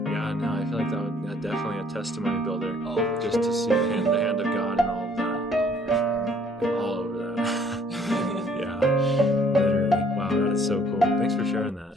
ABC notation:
X:1
M:4/4
L:1/8
Q:"Swing 16ths" 1/4=82
K:Bb
V:1 name="Felt piano"
z8 | A B c d2 f2 e | d2 B4- B z | c _d d f3 f2 |]
V:2 name="Harp"
E, B, [B,EG]2 [B,EG]2 [B,EG] E | B,, B, [B,DA]2 [B,DA]2 [B,DA]2 | B,, B, [B,D]2 [B,D]2 [B,D] D | _D, _A, [A,_A]2 [A,CA]2 [A,CA] C |]